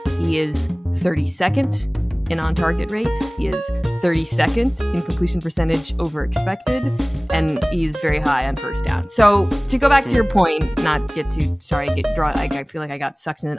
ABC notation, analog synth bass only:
X:1
M:4/4
L:1/16
Q:1/4=95
K:Bbm
V:1 name="Analog synth bass" clef=bass
F,,2 z E,, F,, F,, z F,, z A,, A,, A,,, B,,, A,,, z C,, | B,,,2 z A,,, B,,, B,,, z B,,, B,, z B,, B,, B,,,2 D,, z | B,,,2 z A,,, B,,, B,,, z B,,, B,, z B,, B,, B,,,2 D,, z | F,,,2 z F,,, A,,, A,,, z A,,, F,, z F,, F,, F,,,2 A,,, z |
F,,,2 z F,,, A,,, A,,, z A,,, F,, z F,, F,, F,,,2 A,,, z |]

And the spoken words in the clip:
He is 32nd in on target rate. He is 32nd in completion percentage over expected and he's very high on first down. So to go back to your hmm. point, not get too sorry, get drawn. I, I, feel like I got sucked in.